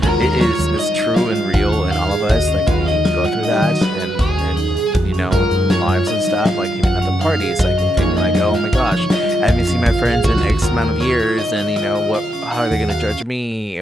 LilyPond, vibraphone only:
\new Staff \with { instrumentName = "Vibraphone" } { \time 7/4 \key ees \minor \tempo 4 = 158 f'8 ees'8 f'8 f'8 ees'4 f'4 f'8 des'8 ees'8 aes'8 ges'8 des'8 | f'8 dis'8 f'8 f'8 dis'4 fis'4 fis'8 des'8 dis'8 gis'8 fis'8 des'8 | f'8 ees'8 f'8 f'8 ees'4 f'4 f'8 des'8 ees'8 aes'8 ges'8 des'8 | f'8 ees'8 f'8 f'8 ees'4 f'4 f'8 des'8 f'8 aes'8 f'8 des'8 |
f'8 ees'8 f'8 f'8 ees'4 f'4 f'8 des'8 ees'8 aes'8 ges'8 des'8 | }